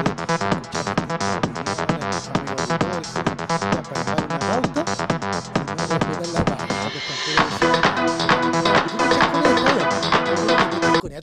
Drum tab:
CC |----------------|----------------|----------------|----------------|
HH |xxoxxxoxxxoxxxox|xxoxxxoxxxoxxxox|xxoxxxoxxxoxxxox|xxoxxxoxxxox----|
TB |----------------|----------------|----------------|----------------|
CP |----------------|----------------|----------------|----------------|
SD |----------------|----------------|----------------|----------------|
BD |o---o---o---o---|o---o---o---o---|o---o---o---o---|o---o---o-o-----|

CC |x---------------|----------------|
HH |xxoxxxoxxxoxxxox|xxoxxxoxxxoxxxox|
TB |xx-xxx-xxx-xxx-x|xx-xxx-xxx-xxx-x|
CP |x---x---x---x---|x---x---x---x---|
SD |--rr-----------r|--rr-----------r|
BD |o---o---o---o---|o---o---o---o---|